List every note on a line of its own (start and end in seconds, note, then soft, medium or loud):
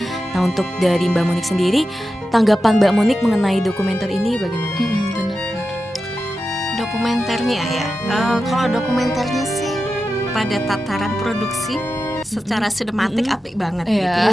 0.09 2.18 C4 medium
0.09 0.30 E4 medium
0.09 2.17 E5 medium
0.09 2.18 C6 medium
0.30 0.38 F4 medium
0.51 0.72 G4 soft
0.72 0.80 G#4 soft
0.93 1.14 G4 medium
1.15 1.35 F4 medium
1.35 1.58 E4 medium
1.57 1.79 F4 medium
1.78 1.99 G4 medium
1.99 2.07 G#4 soft
2.20 2.28 A#4 medium
2.42 2.62 C5 medium
2.63 3.02 G#4 medium
2.63 3.44 F5 medium
2.63 2.86 F5 medium
2.85 3.09 G5 medium
3.06 3.49 A#4 medium
3.06 3.50 D#5 medium
3.47 4.30 G#4 medium
3.47 3.91 C#5 medium
3.47 3.68 F5 medium
3.69 4.09 G5 medium
3.89 4.30 C5 medium
4.11 4.31 G#5 medium
4.30 4.70 G4 medium
4.30 4.73 A#4 medium
4.30 4.40 A#5 medium
4.52 4.96 C6 medium
4.71 5.14 F4 medium
4.71 5.14 C#5 medium
4.94 5.14 C#6 medium
5.12 5.56 E4 medium
5.12 5.98 C5 medium
5.12 5.23 C6 medium
5.35 5.55 A#5 medium
5.54 5.95 F4 medium
5.54 5.96 G#5 medium
5.96 6.38 G4 medium
5.96 6.38 E5 medium
5.96 6.18 G5 medium
6.17 6.38 C6 medium
6.37 6.77 E4 medium
6.37 6.80 G5 medium
6.37 6.80 A#5 medium
6.78 7.18 F4 medium
6.78 7.19 F5 medium
6.78 7.62 G#5 medium
7.18 7.59 G4 medium
7.18 7.40 D#5 medium
7.40 7.60 C#5 medium
7.60 7.99 D#3 medium
7.60 7.80 C4 medium
7.60 8.41 D#5 medium
7.60 8.42 C6 medium
7.80 7.88 D4 medium
8.01 8.42 G3 medium
8.01 8.43 A#3 medium
8.41 8.83 F3 medium
8.41 8.64 C4 medium
8.41 9.26 C5 medium
8.41 8.85 G#5 medium
8.62 9.03 D4 medium
8.84 9.26 D#3 medium
8.84 9.25 G5 medium
9.04 9.12 D#4 medium
9.24 9.67 D3 medium
9.24 9.44 F4 medium
9.24 10.06 D5 medium
9.24 9.67 F5 medium
9.45 9.87 G4 medium
9.65 10.06 C3 medium
9.65 10.08 G#5 medium
9.86 10.09 G#4 medium
10.06 10.88 B2 medium
10.06 10.26 G4 medium
10.06 10.88 B4 medium
10.06 10.89 G5 medium
10.27 10.35 F4 medium
10.47 10.88 D#4 medium
10.89 11.31 G2 medium
10.89 11.12 D4 medium
10.89 11.72 D5 medium
10.89 11.31 B5 medium
11.10 11.31 G4 medium
11.31 11.75 B2 medium
11.31 11.75 F4 medium
11.31 11.73 D6 medium
11.73 12.16 C3 medium
11.73 12.23 D#4 medium
11.73 12.23 C5 medium
11.73 12.17 C6 medium
12.15 12.23 D3 medium
12.15 12.23 A#5 medium